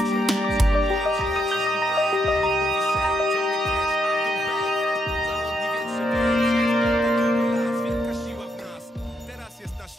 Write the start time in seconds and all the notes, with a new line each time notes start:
Already playing: G3 A#3 D4 G4 D5 A#5 D6
0.29 snare, closed hi-hat
0.44 D6
0.60 A#5, kick, closed hi-hat
0.75 D5
0.90 G4 D#5 D#6
1.05 D#5
1.21 A#5
1.36 D#6
1.51 G6
1.67 D#6
1.82 A#5
1.97 D#5
2.13 G4
2.28 D#5
2.43 A#5
2.89 D#6
3.04 A#5
3.20 D#5
5.80 A#3 A#4 C5 D5